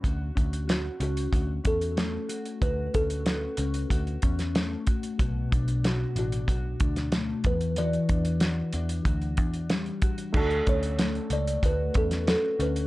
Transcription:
<<
  \new Staff \with { instrumentName = "Kalimba" } { \time 4/4 \key d \major \tempo 4 = 93 r4 fis'8 fis'4 a'4 r8 | b'8 a'2 r4. | r4 fis'8 fis'2 b'8 | d''2. r4 |
a'8 cis''4 d''8 b'8 a'8 a'8 b'8 | }
  \new Staff \with { instrumentName = "Upright piano" } { \time 4/4 \key d \major r1 | r1 | r1 | r1 |
<a d' fis' a'>1 | }
  \new Staff \with { instrumentName = "Clean electric guitar" } { \time 4/4 \key d \major fis'8 cis'8 fis'8 cis'8 fis'8 cis'8 a8 fis'8 | fis'8 cis'8 fis'8 cis'8 fis'8 cis'8 a8 fis'8 | <b, fis'>8 d'8 fis'8 d'8 fis'8 d'8 a8 e8 | <e fis'>8 d'8 fis'8 d'8 fis'8 d'8 g8 fis'8 |
r8 cis'8 a4 fis'8 cis'8 fis'8 cis'8 | }
  \new Staff \with { instrumentName = "Picked electric bass" } { \clef bass \time 4/4 \key d \major d,8 d,4 cis,8 d,8 e,4 r8 | d,8 d,4 cis,8 d,8 e,4 r8 | b,,8 b,,4 a,,8 b,,8 d,4 e,8~ | e,8 e,4 e,8 d,8 e,4 r8 |
d,8 d,4 cis,8 d,8 e,8. r16 d,8 | }
  \new DrumStaff \with { instrumentName = "Drums" } \drummode { \time 4/4 <hh bd>8 <hh bd>16 hh16 <hh sn>8 hh16 hh16 <hh bd>8 <hh bd>16 hh16 <hh sn>8 hh16 hh16 | <hh bd>8 <hh bd>16 hh16 <hh sn>8 hh16 hh16 <hh bd>16 hh16 <hh bd>16 <hh sn>16 <hh sn>8 <hh bd>16 hh16 | <hh bd>8 <hh bd>16 hh16 <hh sn>8 hh16 hh16 <hh bd>8 <hh bd>16 <hh sn>16 <hh sn>8 <hh bd>16 hh16 | hh16 hh16 <hh bd>16 hh16 <hh sn>8 hh16 hh16 <hh bd>16 hh16 <hh bd>16 hh16 <hh sn>16 hh16 <hh bd>16 hh16 |
<cymc bd>16 hh16 <hh bd>16 hh16 <hh sn>16 hh16 hh16 hh16 <hh bd>8 <hh bd>16 <hh sn>16 <hh sn>8 hh16 hh16 | }
>>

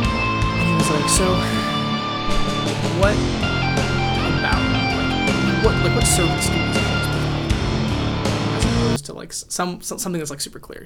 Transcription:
<<
  \new Staff \with { instrumentName = "Lead electric guitar" } { \time 4/4 \key d \minor \tempo 4 = 80 c''8 c''4 d''2 r8 | r8 f''16 g''16 f''16 g''16 f''16 g''16 f''16 g''16 f''16 g''16 f''16 g''16 f''8~ | f''4. r2 r8 | }
  \new Staff \with { instrumentName = "Distorted electric guitar" } { \clef bass \time 4/4 \key d \minor <a, e a>2 <d, a, d>2 | <f, c f>2 <f, c f>2 | <d, a, d>2 <d, a, d>4. <bes, f bes>8 | }
  \new Staff \with { instrumentName = "Overdriven electric guitar" } { \clef bass \time 4/4 \key d \minor <a, e a>8 <a, e a>8 <a, e a>8 <a, e a>8 <d, a, d>8 <d, a, d>8 <d, a, d>8 <d, a, d>8 | <f, c f>8 <f, c f>8 <f, c f>8 <f, c f>8 <f, c f>8 <f, c f>8 <f, c f>8 <f, c f>8 | <d, a, d>8 <d, a, d>8 <d, a, d>8 <d, a, d>8 <d, a, d>8 <d, a, d>8 <d, a, d>8 <bes, f bes>8 | }
  \new Staff \with { instrumentName = "Distorted electric guitar" } { \clef bass \time 4/4 \key d \minor <a, e a>8 <a, e a>8 <a, e a>8 <a, e a>8 <d, a, d>8 <d, a, d>8 <d, a, d>8 <d, a, d>8 | r1 | r1 | }
  \new Staff \with { instrumentName = "Picked electric bass" } { \clef bass \time 4/4 \key d \minor a,,8 a,,8 a,,4 r2 | f,,8 f,,8 f,,4 a,,8 f,,8 c,8 f,,8 | d,,8 d,,8 d,,4 f,,8 d,,8 a,,8 bes,,8 | }
  \new DrumStaff \with { instrumentName = "Drums" } \drummode { \time 4/4 <cymc bd>8 <cymc bd>8 <cymc sn>8 <cymc bd>8 r4 sn16 sn16 sn16 sn16 | <cymc bd>8 cymc8 <cymc sn>8 cymc8 <cymc bd>8 cymc8 <cymc sn>8 <cymc bd>8 | <cymc bd>8 cymc8 <cymc sn>8 cymc8 <cymc bd>8 cymc8 <cymc sn>8 <cymc bd>8 | }
>>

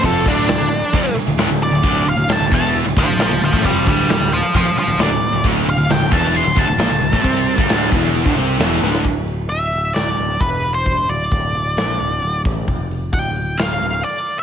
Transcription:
<<
  \new Staff \with { instrumentName = "Lead electric guitar" } { \time 4/4 \key d \minor \tempo 4 = 133 a'8 d'2 r4 d''8~ | d''8 f''8 a''8 a''8 r8 <f'' a''>8 <f'' a''>8 <f'' a''>8 | <d'' g''>8 <d'' g''>8 <d'' g''>8 <c'' f''>8 <c'' f''>8 <c'' f''>8 d''4 | r8 f''8 g''8 a''8 c'''8 a''4.~ |
a''4. r2 r8 | r4 e''4 d''4 b'8. c''16~ | c''8 d''2. r8 | r4 g''4 f''4 d''8. e''16 | }
  \new Staff \with { instrumentName = "Distorted electric guitar" } { \clef bass \time 4/4 \key d \minor <f, f>8 <d, d>8 d,16 d,8 r16 <f, f>16 r8 d,16 <d, d>16 d,8 d,16 | <d, d>8 d,16 d,16 d,16 d,16 <e, e>8. d,16 <d, d>16 d,16 <bes, bes>16 d,16 d,16 <a, a>16 | <f, f>8 <d, d>8 d,16 d,8 r16 <f, f>16 r8 d,16 <d, d>16 d,8 d,16 | <d, d>8 d,16 d,16 d,16 d,16 <e, e>8. d,16 <d, d>16 d,16 <bes, bes>16 d,16 d,16 <a, a>16 |
<c c'>8. <g, g>16 <d, d>8 <e, e>8. <d, d>16 <c c'>8 <e, e>8 <d, d>8 | r1 | r1 | r1 | }
  \new Staff \with { instrumentName = "Distorted electric guitar" } { \clef bass \time 4/4 \key d \minor <f, f>8 <d, d>8 d,16 d,8 r16 <f, f>16 r8 d,16 <d, d>16 d,8 d,16 | <d, d>8 d,16 d,16 d,16 d,16 <e, e>8. d,16 <d, d>16 d,16 <bes, bes>16 d,16 d,16 <a, a>16 | <f, f>8 <d, d>8 d,16 d,8 r16 <f, f>16 r8 d,16 <d, d>16 d,8 d,16 | <d, d>8 d,16 d,16 d,16 d,16 <e, e>8. d,16 <d, d>16 d,16 <bes, bes>16 d,16 d,16 <a, a>16 |
<c c'>8. <g, g>16 <d, d>8 <e, e>8. <d, d>16 <c c'>8 <e, e>8 <d, d>8 | r1 | r1 | r1 | }
  \new Staff \with { instrumentName = "Overdriven electric guitar" } { \clef bass \time 4/4 \key d \minor <f, f>8 <d, d>8 d,16 d,8 r16 <f, f>16 r8 d,16 <d, d>16 d,8 d,16 | <d, d>8 d,16 d,16 d,16 d,16 <e, e>8. d,16 <d, d>16 d,16 <bes, bes>16 d,16 d,16 <a, a>16 | <f, f>8 <d, d>8 d,16 d,8 r16 <f, f>16 r8 d,16 <d, d>16 d,8 d,16 | <d, d>8 d,16 d,16 d,16 d,16 <e, e>8. d,16 <d, d>16 d,16 <bes, bes>16 d,16 d,16 <a, a>16 |
<c c'>8. <g, g>16 <d, d>8 <e, e>8. <d, d>16 <c c'>8 <e, e>8 <d, d>8 | r1 | r1 | r1 | }
  \new Staff \with { instrumentName = "Picked electric bass" } { \clef bass \time 4/4 \key d \minor f,,8 d,,8 d,,16 d,,8 r16 f,,16 r8 d,,16 d,,16 d,,8 d,,16 | d,,8 d,,16 d,,16 d,,16 d,,16 e,,8. d,,16 d,,16 d,,16 bes,,16 d,,16 d,,16 a,,16 | f,,8 d,,8 d,,16 d,,8 r16 f,,16 r8 d,,16 d,,16 d,,8 d,,16 | d,,8 d,,16 d,,16 d,,16 d,,16 e,,8. d,,16 d,,16 d,,16 bes,,16 d,,16 d,,16 a,,16 |
c,8. g,,16 d,,8 e,,8. d,,16 c,8 e,,8 d,,8 | d,,4 d,,8 d,,8 d,,8 d,,8 e,,4~ | e,,8 d,,8 d,,8 d,,8 bes,,8 d,,8 d,,8 a,,8 | f,,4 d,,4 d,,8 d,,8 r4 | }
  \new DrumStaff \with { instrumentName = "Drums" } \drummode { \time 4/4 <cymc bd>8 bd8 <cymc sn>4 <cymc bd>8 sn8 <cymc sn>4 | <cymc bd>4 <cymc sn>8 bd16 sn16 cymc8 <bd sn>8 <cymc sn>8. bd16 | <cymc bd>8 bd8 <cymc sn>4 <cymc bd>4 <cymc sn>4 | <cymc bd>4 <cymc sn>8 bd16 sn16 cymc8 <bd sn>8 <cymc sn>8. bd16 |
<cymc bd>8. bd16 <cymc sn>8 bd16 sn16 cymc16 bd16 sn8 <cymc sn>8 sn16 sn16 | <hho bd>8 hho8 hho8 hho8 <hho sn>8 hho8 <hho bd>8 hho8 | <hho bd>8 hho8 <hho bd>8 hho8 <hho sn>8 hho8 hho8 <hho bd>8 | <hho bd>8 hho8 <hho bd>8 hho8 <hho sn>8 hho8 hho8 hho8 | }
>>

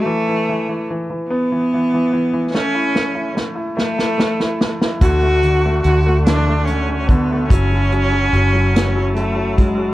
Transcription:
<<
  \new Staff \with { instrumentName = "Tonewheel organ" } { \time 6/8 \key fis \minor \tempo 4. = 48 r2. | r2. | <d a fis'>2. | <fis e' a''>2. | }
  \new Staff \with { instrumentName = "Cello" } { \time 6/8 \key fis \minor a4 r8 b4. | cis'4 r8 a4 r8 | fis'4 fis'8 d'8 cis'8 b8 | cis'2 a8 gis8 | }
  \new Staff \with { instrumentName = "Grand piano" } { \clef bass \time 6/8 \key fis \minor e16 e16 e16 e16 e16 e16 b16 e16 e16 e16 e16 e16 | a16 e'16 a16 e'16 a16 e'16 a16 e'16 a16 e'16 a16 e'16 | d16 a16 d16 a16 d16 a16 d16 a16 d16 a16 d16 a16 | fis16 fis16 fis16 fis16 fis16 fis16 cis'16 fis16 fis16 fis16 fis16 fis16 | }
  \new Staff \with { instrumentName = "Fingered electric bass" } { \clef bass \time 6/8 \key fis \minor r2. | r2. | d,4 d,2 | fis,,4 fis,,2 | }
  \new DrumStaff \with { instrumentName = "Drums" } \drummode { \time 6/8 r4. r4. | sn8 sn8 sn8 sn16 sn16 sn16 sn16 sn16 sn16 | <hh bd>8 hh8 hh8 <hh sn>8 hh8 <hh bd>8 | <hh bd>8 hh8 hh8 <hh sn>8 hh8 <hh bd>8 | }
>>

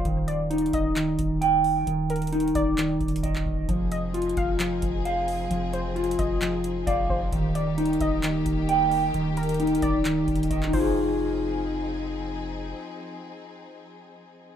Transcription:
<<
  \new Staff \with { instrumentName = "Synth pluck" } { \time 4/4 \key f \dorian \tempo 4 = 132 r8 d''4 ees''2~ ees''8 | r8 bes'4 d''4. r4 | r8 ees''4 f''2~ f''8 | r8 c''4 ees''4. d''8 c''8 |
r8 d''4 ees''2~ ees''8 | r8 bes'4 d''4. r8 c''8~ | c''2. r4 | r1 | }
  \new Staff \with { instrumentName = "Clean electric guitar" } { \time 4/4 \key f \dorian ees4 ees'4 ees4 g''4 | ees4 ees'4 ees4 ees''4 | f4 f'4 f4 f''4 | f4 f'4 f4 f''4 |
ees4 ees'4 ees4 g''4 | ees4 ees'4 ees4 ees''8 <ees' f' aes'>8~ | <ees' f' aes'>1~ | <ees' f' aes'>1 | }
  \new Staff \with { instrumentName = "String section" } { \time 4/4 \key f \dorian << { r1 | r1 | <f c' aes'>1~ | <f c' aes'>1 |
<ees bes g'>1~ | <ees bes g'>2.~ <ees bes g'>8 <f c' ees' aes'>8~ | <f c' ees' aes'>1~ | <f c' ees' aes'>1 | } \\ { r1 | r1 | ees'1 | ees'1~ |
ees'1~ | ees'2.~ ees'8 r8 | r1 | r1 | } >> }
  \new Staff \with { instrumentName = "808-style bass" } { \clef bass \time 4/4 \key f \dorian ees,,4. ees,,4 ees,,4. | ees,,4. ees,,4 ees,,8 ees,,8 ees,,8 | f,,4. f,,4 f,,4. | f,,4. f,,4. f,,8 f,,8 |
ees,,4. ees,,4 ees,,4. | ees,,4. ees,,4 ees,,8 ees,,8 f,,8~ | f,,1 | r1 | }
  \new DrumStaff \with { instrumentName = "Drums" } \drummode { \time 4/4 <hh bd>8 hh8 \tuplet 3/2 { hh16 hh16 hh16 <hh bd>16 r16 r16 } <hc hh>8 <hh bd>8 hh8 hho8 | hh8 hh32 hh32 hh32 hh32 \tuplet 3/2 { hh16 hh16 hh16 <hh bd>16 r16 r16 <hc hh>16 r16 r16 <hh bd>16 hh16 hh16 } <hh bd>16 hc16 bd8 | <hh bd>8 hh8 \tuplet 3/2 { hh16 hh16 hh16 <hh bd>16 r16 r16 } <hc hh>8 <hh bd>8 hh8 hho8 | hh8 hh8 \tuplet 3/2 { hh16 hh16 hh16 <hh bd>16 r16 r16 } <hc hh>8 hh8 <hh bd>8 bd8 |
<hh bd>8 hh8 \tuplet 3/2 { hh16 hh16 hh16 <hh bd>16 r16 r16 } <hc hh>8 <hh bd>8 hh8 hho8 | hh8 hh32 hh32 hh32 hh32 \tuplet 3/2 { hh16 hh16 hh16 <hh bd>16 r16 r16 <hc hh>16 r16 r16 <hh bd>16 hh16 hh16 } <hh bd>16 hc16 <cymc bd>8 | r4 r4 r4 r4 | r4 r4 r4 r4 | }
>>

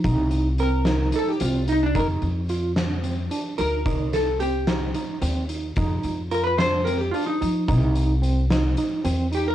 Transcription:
<<
  \new Staff \with { instrumentName = "Hollow-body jazz guitar" } { \time 7/8 \key c \dorian \tempo 4 = 110 r4 bes'4 a'16 g'16 f'8 ees'16 d'16 | bes'8 r2 r8 bes'8~ | bes'8 a'8 g'4 r4. | r4 bes'16 b'16 c''8 bes'16 g'16 f'16 ees'8.~ |
ees'8. r2 r16 g'16 bes'16 | }
  \new Staff \with { instrumentName = "Tine electric piano" } { \time 7/8 \key c \dorian ees'4 c'8 ees'8 ees'8 c'8 ees'8 | ees'4 f'8 d'8 c'8 d'8 ees'8 | ees'4 c'8 ees'8 ees'8 c'8 ees'8 | ees'4 f'8 d'8 c'8 d'8 ees'8 |
ees'4 c'8 ees'8 ees'8 c'8 ees'8 | }
  \new Staff \with { instrumentName = "Upright bass" } { \clef bass \time 7/8 \key c \dorian c,2 r8 c,4 | f,8 f,2 r8 d,8 | c,2 r8 ees,4 | f,8 f,2 r8 f8 |
c,2 r8 e,4 | }
  \new DrumStaff \with { instrumentName = "Drums" } \drummode { \time 7/8 <hh bd>8 hh8 hh8 <hh sn>8 hh8 hh8 hh8 | <hh bd>8 hh8 hh8 <hh sn>8 hh8 hh8 hh8 | <hh bd>8 <hh sn>8 hh8 <hh sn>8 hh8 hh8 hh8 | <hh bd>8 hh8 hh8 <hh sn>8 hh8 hh8 hh8 |
<hh bd>8 hh8 hh8 <hh sn>8 hh8 hh8 hh8 | }
>>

